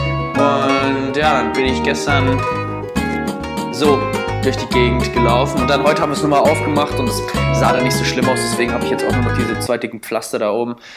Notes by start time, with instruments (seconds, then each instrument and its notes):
Already playing: upright bass C#2, nylon-string guitar G#3, mandolin E4 C#5
0.05 nylon-string guitar B3 C#4 E4
0.19 nylon-string guitar B3 C#4 E4
0.34 upright bass A#1, nylon-string guitar A#3, mandolin C#4
0.38 mandolin D#5
0.51 nylon-string guitar G#4 A#4 C#5
0.62 nylon-string guitar G#4 A#4, mandolin D#5
0.66 nylon-string guitar C#5, mandolin C#5
0.78 upright bass A#1, nylon-string guitar A#3
0.83 mandolin A#4
0.94 nylon-string guitar G#4 A#4 C#5
1.08 nylon-string guitar G#4 A#4 C#5
1.22 upright bass D#2, nylon-string guitar D#3, mandolin D#4 G4
1.38 nylon-string guitar C#4 D#4 G4
1.53 nylon-string guitar C#4 D#4 G4, mandolin G#4
1.65 upright bass D#2, nylon-string guitar A#3, mandolin A#4
1.81 nylon-string guitar C#4 D#4 G4
1.95 nylon-string guitar C#4 D#4 G4
2.08 upright bass G#1, nylon-string guitar G#3, mandolin F#4 B4
2.20 nylon-string guitar F#4 G#4, mandolin B4
2.24 nylon-string guitar B4, mandolin B4
2.32 mandolin B4
2.37 mandolin D#4, nylon-string guitar F#4 G#4 B4
2.43 mandolin B4
2.47 mandolin B4
2.51 upright bass G#1, nylon-string guitar D#3
2.55 mandolin B4
2.67 nylon-string guitar F#4 G#4 B4
2.82 nylon-string guitar F#4 G#4 B4
2.95 upright bass D#2, nylon-string guitar D#3, mandolin C#4 G#4, riq
3.11 nylon-string guitar D#4 F#4 A#4
3.25 nylon-string guitar D#4 F#4 A#4, riq
3.40 upright bass D#2, nylon-string guitar A#3, mandolin A#4
3.56 nylon-string guitar D#4 F#4 A#4, riq
3.71 nylon-string guitar D#4 F#4 A#4
3.84 upright bass G#1, nylon-string guitar G#3, mandolin C4 C5, riq
4.01 nylon-string guitar F#4 G#4 C5
4.13 nylon-string guitar F#4 G#4 C5, mandolin A#4, riq
4.27 upright bass G#1, nylon-string guitar D#3, mandolin F#4
4.43 nylon-string guitar F#4 G#4 C5, riq
4.57 mandolin D#4, nylon-string guitar F#4 G#4 C5
4.71 upright bass C#2, nylon-string guitar C#3, mandolin E4, riq
4.87 nylon-string guitar C#4 E4 G#4
5.00 nylon-string guitar C#4 E4 G#4, mandolin F#4, riq
5.14 upright bass C#2, nylon-string guitar G#3, mandolin E4
5.29 nylon-string guitar C#4 E4 G#4, riq
5.44 nylon-string guitar C#4 E4 G#4
5.57 upright bass D#2, nylon-string guitar D#3, mandolin D#4, riq
5.73 nylon-string guitar C#4 D#4 G4, riq
5.86 nylon-string guitar C#4 D#4 G4, mandolin D#4, riq
6.01 upright bass D#2, nylon-string guitar A#3
6.16 nylon-string guitar C#4 D#4 G4, riq
6.30 nylon-string guitar C#4 D#4 G4, riq
6.45 upright bass G#1, nylon-string guitar G#3, mandolin F#4 A#4, riq
6.60 nylon-string guitar F#4 G#4 B4
6.76 nylon-string guitar F#4 G#4 B4, riq
6.89 upright bass G#1, nylon-string guitar D#3, mandolin B4
7.05 nylon-string guitar F#4 G#4 B4, riq
7.18 nylon-string guitar F#4 G#4 B4
7.34 upright bass C#2, nylon-string guitar C#3, mandolin E4 C#5, riq
7.48 nylon-string guitar B3 C#4 E4
7.63 nylon-string guitar B3 C#4 E4, riq
7.68 mandolin B4
7.76 upright bass C#2, nylon-string guitar G#3, mandolin G#4
7.92 nylon-string guitar B3 C#4 E4, riq
8.06 nylon-string guitar B3 C#4 E4
8.21 upright bass A#1, nylon-string guitar A#3, mandolin F4 G#4, riq
8.36 nylon-string guitar G#4 A#4 D5
8.50 nylon-string guitar G#4 A#4 D5, riq
8.57 mandolin B4
8.65 upright bass D#2, nylon-string guitar D#3, mandolin C#4
8.70 mandolin A#4
8.81 nylon-string guitar C#4 D#4 G4, riq
8.96 nylon-string guitar C#4 D#4 G4, mandolin G4
9.10 upright bass G#1, nylon-string guitar G#3, mandolin B3 G#4, riq
9.22 nylon-string guitar D#4, mandolin G#4
9.26 nylon-string guitar G#4 B4, mandolin G#4
9.36 mandolin G#4, riq
9.41 nylon-string guitar D#4 G#4 B4, mandolin G#4
9.48 mandolin G#4
9.53 upright bass G#1, nylon-string guitar D#3, mandolin G#4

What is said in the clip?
Und ja, dann bin ich gestern so durch die Gegend gelaufen. Und dann heute haben wir es nochmal aufgemacht und es sah dann nicht so schlimm aus. Deswegen habe ich jetzt auch nur noch diese zwei dicken Pflaster da oben.